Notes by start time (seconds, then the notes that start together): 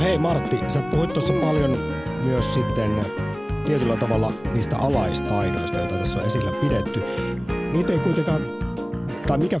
Already playing: D#2 C#3 F#3 A#3 C#4 D#4 F#4 A#4
0.13 F#3 C#4 D#4 A#4, muted clean electric guitar stroke, closed hi-hat
0.29 C#2 A#3 C#4 F#4 A#4
0.45 muted clean electric guitar stroke, snare, closed hi-hat
0.61 C2 F#3 A#3 C#4 D#4 F#4 A#4
0.77 muted clean electric guitar stroke, closed hi-hat
0.94 C#2, muted clean electric guitar stroke, kick
1.08 F#3 C#4 D#4 A#4 C#5, closed hi-hat
1.25 C#2, muted clean electric guitar stroke
1.41 A#3 C#4 F#4 A#4, closed hi-hat
1.57 F2 F#3 C#4 D#4 A#4, muted clean electric guitar stroke, kick
1.73 D#2 C#3 G3 C#4 D#4 A#4, muted clean electric guitar stroke, snare, closed hi-hat
1.89 G3 C#4 D#4 A#4
2.05 A1 G3 C#4 D#4 A#4, closed hi-hat
2.22 muted clean electric guitar stroke, snare
2.37 G#1 G#3 C#4 F#4 A#4 C5, kick, closed hi-hat
2.68 G#3 C#4 F#4 A#4, muted clean electric guitar stroke, kick, closed hi-hat
2.85 D#2 G#3 C#4 F#4 A#4
3.02 A#4, muted clean electric guitar stroke, snare, closed hi-hat
3.16 G#1 G#3 C#4 F#4 A#4
3.33 G#4, muted clean electric guitar stroke, closed hi-hat
3.49 G#1, muted clean electric guitar stroke, kick
3.64 G#3 C#4 F#4 A#4, muted clean electric guitar stroke, closed hi-hat
3.80 A#1 G#3 C#4 F#4 A#4
3.96 G#3 C#4 F#4 A#4, closed hi-hat
4.12 G#1 G#3 C#4 F#4 A#4, muted clean electric guitar stroke, kick
4.29 muted clean electric guitar stroke, snare, closed hi-hat
4.44 C2 G#3 C#4 F#4 A#4, kick
4.61 D#2 G#3 C#4 F#4 A#4, closed hi-hat
4.77 D2, muted clean electric guitar stroke, snare
4.92 C#2 G#3 C4 C#4 F4 G#4 C5, kick, closed hi-hat
5.24 G#3 C#4 F4 D#5, muted clean electric guitar stroke, closed hi-hat
5.41 C2 C4 F4 G#4 C5
5.57 muted clean electric guitar stroke, snare, closed hi-hat
5.73 A#1 G#3 C4 C#4 F4 G#4 C5
5.89 muted clean electric guitar stroke, closed hi-hat
6.05 C2, muted clean electric guitar stroke, kick
6.20 G#3 C#4 F4 C5, closed hi-hat
6.37 C2, muted clean electric guitar stroke
6.53 C4 F4 G#4 C5, closed hi-hat
6.68 C#2 G#3 C#4 F4 C5, muted clean electric guitar stroke, kick
6.85 A#4, muted clean electric guitar stroke, snare, closed hi-hat
7.00 G#3 C4 C#4 F4 G#4 C5
7.16 B1 C4 F4 G#4 A#4 C5, closed hi-hat
7.33 muted clean electric guitar stroke
7.48 A#1 D3 G#3 A#3 D4 F4 G#4 A#4, kick, closed hi-hat
7.74 C5
7.80 G#3 D4 F4 A#4, muted clean electric guitar stroke, closed hi-hat
7.96 F1 G#3 D4 F4 A#4
8.13 muted clean electric guitar stroke, snare, closed hi-hat
8.28 C2 G#3 D4 F4 A#4
8.44 muted clean electric guitar stroke, closed hi-hat
8.60 A#1, muted clean electric guitar stroke, kick
8.77 G#3 D4 F4 A#4, closed hi-hat
8.92 A#1, muted clean electric guitar stroke
9.08 G#3 D4 F4 A#4, closed hi-hat
9.24 C2 G#3 D4 F4 A#4, muted clean electric guitar stroke, kick
9.41 muted clean electric guitar stroke, snare, closed hi-hat